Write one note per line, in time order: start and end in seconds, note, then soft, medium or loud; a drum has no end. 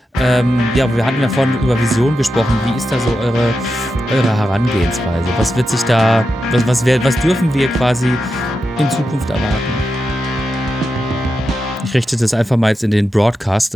0.15 0.37 C2 medium
0.15 0.35 C3 medium
0.15 0.35 G3 loud
0.15 4.79 G3 medium
0.15 0.35 C4 medium
0.15 4.79 C4 medium
0.15 4.79 D#4 medium
0.15 4.79 G4 medium
0.15 4.78 C5 medium
0.15 kick loud
0.15 closed hi-hat medium
0.44 0.66 C2 medium
0.44 low conga medium
0.58 0.79 C3 medium
0.58 0.79 G3 medium
0.58 0.78 C4 medium
0.75 0.95 C2 medium
0.75 kick loud
0.75 snare loud
0.75 closed hi-hat medium
0.88 muted distorted electric guitar stroke soft
1.02 1.23 A#2 loud
1.02 1.22 C3 medium
1.02 1.23 G3 medium
1.02 1.23 C4 loud
1.02 low conga medium
1.16 high conga medium
1.30 1.53 G2 medium
1.30 1.51 C3 medium
1.30 1.52 G3 medium
1.30 1.52 C4 medium
1.30 closed hi-hat medium
1.30 high conga medium
1.61 1.83 C2 loud
1.61 kick medium
1.61 high conga medium
1.75 1.95 C3 medium
1.75 1.95 G3 loud
1.75 1.95 C4 loud
1.75 snare soft
1.90 2.11 C2 medium
1.90 snare loud
1.90 closed hi-hat medium
1.90 low conga medium
2.05 high conga medium
2.20 2.40 C2 medium
2.33 2.46 C3 medium
2.33 2.47 G3 medium
2.33 2.47 C4 loud
2.33 high conga medium
2.47 2.70 C2 medium
2.47 2.67 C3 medium
2.47 2.68 G3 loud
2.47 2.68 C4 loud
2.47 kick loud
2.47 closed hi-hat medium
2.77 2.99 C2 medium
2.77 low conga medium
2.91 3.12 C3 medium
2.91 3.11 G3 medium
2.91 3.11 C4 medium
3.07 3.28 C2 medium
3.07 kick loud
3.07 snare loud
3.07 closed hi-hat medium
3.21 muted distorted electric guitar stroke medium
3.34 3.57 C2 medium
3.34 3.55 C3 medium
3.34 3.55 G3 medium
3.34 3.55 C4 loud
3.34 low conga medium
3.64 3.86 C2 medium
3.64 3.84 C3 medium
3.64 3.84 G3 medium
3.64 3.84 C4 medium
3.64 closed hi-hat medium
3.64 high conga medium
3.94 4.16 A#2 medium
3.94 kick loud
3.94 high conga medium
4.07 4.28 C3 medium
4.07 4.28 G3 medium
4.07 4.28 C4 loud
4.07 snare soft
4.22 4.44 C3 loud
4.22 snare loud
4.22 closed hi-hat medium
4.22 low conga medium
4.37 high conga medium
4.51 4.73 C2 medium
4.51 low conga medium
4.66 4.81 C3 medium
4.66 4.81 G3 medium
4.66 4.82 C4 loud
4.66 high conga medium
4.80 5.03 C2 loud
4.80 5.01 A#2 loud
4.80 9.44 F3 medium
4.80 5.01 F3 loud
4.80 9.45 A#3 medium
4.80 5.02 A#3 loud
4.80 9.45 D4 medium
4.80 7.13 F4 medium
4.80 9.45 A#4 medium
4.80 kick loud
4.80 closed hi-hat medium
5.09 5.32 C2 medium
5.09 low conga medium
5.25 5.46 A#2 medium
5.25 5.45 F3 medium
5.25 5.45 A#3 loud
5.41 5.62 C2 medium
5.41 kick loud
5.41 snare loud
5.41 closed hi-hat medium
5.54 muted distorted electric guitar stroke medium
5.69 5.89 A#2 medium
5.69 5.91 A#2 loud
5.69 5.89 F3 medium
5.69 5.90 A#3 medium
5.69 low conga medium
5.84 high conga medium
5.98 6.21 G2 medium
5.98 6.18 A#2 medium
5.98 6.19 F3 medium
5.98 6.18 A#3 loud
5.98 closed hi-hat medium
5.98 high conga medium
6.29 6.50 C2 medium
6.29 kick medium
6.29 high conga medium
6.43 6.63 A#2 medium
6.43 6.62 F3 medium
6.43 6.62 A#3 loud
6.58 6.79 C2 loud
6.58 snare loud
6.58 closed hi-hat medium
6.58 low conga medium
6.73 high conga medium
6.87 7.09 C2 medium
6.87 low conga medium
7.01 7.14 A#2 medium
7.01 7.15 F3 medium
7.01 7.16 A#3 loud
7.01 high conga medium
7.16 7.37 C2 loud
7.16 7.35 A#2 loud
7.16 7.36 F3 medium
7.16 7.36 A#3 loud
7.16 9.48 G4 medium
7.16 kick loud
7.16 closed hi-hat medium
7.46 7.67 C2 medium
7.46 low conga medium
7.58 7.79 A#2 medium
7.58 7.79 F3 medium
7.58 7.78 A#3 loud
7.75 7.96 C2 medium
7.75 kick loud
7.75 snare loud
7.75 closed hi-hat medium
7.88 muted distorted electric guitar stroke medium
8.02 8.25 C2 loud
8.02 8.22 A#2 medium
8.02 8.23 F3 loud
8.02 8.23 A#3 medium
8.02 low conga medium
8.19 high conga medium
8.31 8.54 C2 medium
8.31 8.51 A#2 medium
8.31 8.52 F3 medium
8.31 8.52 A#3 medium
8.31 closed hi-hat medium
8.62 8.83 A#2 medium
8.62 kick medium
8.62 high conga medium
8.77 8.97 A#2 medium
8.77 8.96 F3 medium
8.77 8.96 A#3 loud
8.91 9.12 C3 medium
8.91 snare medium
8.91 low conga medium
9.06 high tom medium
9.06 high conga medium
9.20 9.41 C2 loud
9.20 mid tom medium
9.20 low conga medium
9.35 9.49 A#2 medium
9.35 9.50 F3 medium
9.35 9.50 A#3 medium
9.35 floor tom medium
9.35 high conga medium
9.49 11.37 C2 medium
9.49 11.46 C3 loud
9.49 11.49 G3 loud
9.49 11.38 G3 medium
9.49 11.38 G4 medium
9.49 kick loud
9.49 crash medium
9.49 high conga medium
9.53 11.50 C4 loud
9.53 11.38 C4 medium
9.53 11.39 D#4 medium
9.53 11.38 C5 medium
9.79 kick medium
9.79 crash soft
9.94 crash soft
10.09 kick medium
10.09 crash soft
10.24 crash soft
10.38 kick medium
10.38 crash soft
10.53 crash medium
10.67 kick medium
10.67 crash soft
10.81 snare loud
10.96 high tom medium
11.11 mid tom medium
11.25 mid tom loud
11.39 floor tom loud
11.47 11.72 C2 medium
11.47 11.73 C3 medium
11.47 11.74 G3 loud
11.47 11.73 G3 medium
11.47 11.73 D#4 medium
11.47 11.73 G4 medium
11.47 11.73 C5 medium
11.47 kick loud
11.47 snare loud
11.47 crash loud
11.51 11.75 C4 loud
11.51 11.74 C4 medium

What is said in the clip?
ähm, ja, wir hatten ja vorhin über Vision gesprochen, wie ist da so eure, eure Herangehensweise? Was wird sich da, was, was, was dürfen wir quasi in Zukunft erwarten? Ich richte das einfach mal jetzt in den Broadcast.